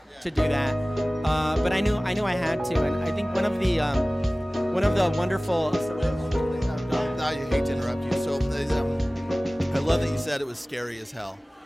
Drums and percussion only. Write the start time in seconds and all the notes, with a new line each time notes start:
0.37 kick, closed hi-hat
0.67 closed hi-hat
0.97 closed hi-hat
1.27 kick, closed hi-hat
1.56 kick, closed hi-hat
1.86 kick, closed hi-hat
2.15 closed hi-hat
2.46 closed hi-hat
2.75 kick, closed hi-hat
3.06 closed hi-hat
3.35 closed hi-hat
3.64 kick, closed hi-hat
3.94 kick, closed hi-hat
4.24 kick, closed hi-hat
4.54 closed hi-hat
4.83 kick, closed hi-hat
5.13 closed hi-hat
5.43 closed hi-hat
5.73 snare, closed hi-hat
6.03 kick, closed hi-hat
6.31 kick, closed hi-hat
6.62 kick, closed hi-hat
6.77 snare
6.92 snare, closed hi-hat
7.22 closed hi-hat
7.52 kick, closed hi-hat
7.82 closed hi-hat
8.11 snare, closed hi-hat
8.41 kick, closed hi-hat
8.70 kick, closed hi-hat
9.00 kick, closed hi-hat
9.15 snare
9.30 snare
9.45 snare
9.60 snare
9.74 snare
9.89 kick, crash